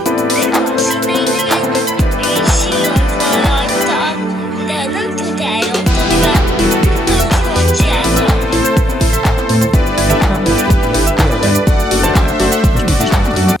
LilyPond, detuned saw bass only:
\new Staff \with { instrumentName = "Detuned saw bass" } { \clef bass \time 4/4 \key g \major \tempo 4 = 124 r1 | r1 | r1 | e,,8 e,,8 e,,8 e,,8 e,,8 e,,8 e,8 e,8 |
a,,8 a,,8 a,,8 a,,8 a,,8 a,,8 a,8 a,8 | g,,8 g,,8 g,,8 g,,8 g,,8 g,,8 g,8 g,8 | fis,,8 fis,,8 fis,,8 fis,,8 fis,,8 fis,,8 fis,,8 fis,8 | }